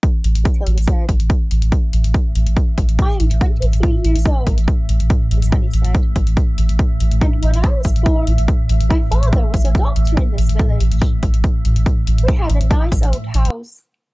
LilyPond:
<<
  \new Staff \with { instrumentName = "Synth drone" } { \clef bass \time 4/4 \key c \major \tempo 4 = 142 a,1~ | a,1~ | a,1~ | a,1~ |
a,1~ | a,1~ | a,1~ | a,1 | }
  \new Staff \with { instrumentName = "Sub bass" } { \clef bass \time 4/4 \key c \major r8 a,,16 a,,16 r8 a,,16 a,,16 r8 a,,16 a,,16 r8 a,,16 a,,16 | r8 a,,16 a,,16 r8 a,,16 a,,16 r8 a,,16 a,,16 r8 a,,16 a,,16 | r8 a,,16 a,,16 r8 a,,16 a,,16 r8 a,,16 a,,16 r8 a,,16 a,,16 | r8 a,,16 a,,16 r8 a,,16 a,,16 r8 a,,16 a,,16 r8 a,,16 a,,16 |
r8 a,,16 a,,16 r8 a,,16 a,,16 r8 a,,16 a,,16 r8 a,,16 a,,16 | r8 a,,16 a,,16 r8 a,,16 a,,16 r8 a,,16 a,,16 r8 a,,16 a,,16 | r8 a,,16 a,,16 r8 a,,16 a,,16 r8 a,,16 a,,16 r8 a,,16 a,,16 | r8 a,,16 a,,16 r8 a,,16 a,,16 r8 a,,16 a,,16 r8 a,,16 a,,16 | }
  \new DrumStaff \with { instrumentName = "Drums" } \drummode { \time 4/4 <hh bd>8 hh16 hh16 <hh bd>8 hh16 hh16 <hh bd>8 <hh bd>16 hh16 <hh bd>8 hh16 hh16 | <hh bd>8 hh16 hh16 <hh bd>8 hh16 hh16 <hh bd>8 <hh bd>16 hh16 <hh bd>8 hh16 hh16 | <hh bd>8 hh16 hh16 <hh bd>8 hh16 hh16 <hh bd>8 <hh bd>16 hh16 <hh bd>8 hh16 hh16 | <hh bd>8 hh16 hh16 <hh bd>8 hh16 hh16 <hh bd>8 <hh bd>16 hh16 <hh bd>8 hh16 hh16 |
<hh bd>8 hh16 hh16 <hh bd>8 hh16 hh16 <hh bd>8 <hh bd>16 hh16 <hh bd>8 hh16 hh16 | <hh bd>8 hh16 hh16 <hh bd>8 hh16 hh16 <hh bd>8 <hh bd>16 hh16 <hh bd>8 hh16 hh16 | <hh bd>8 hh16 hh16 <hh bd>8 hh16 hh16 <hh bd>8 <hh bd>16 hh16 <hh bd>8 hh16 hh16 | <hh bd>8 hh16 hh16 <hh bd>8 hh16 hh16 <hh bd>8 <hh bd>16 hh16 hh8 hh16 hh16 | }
>>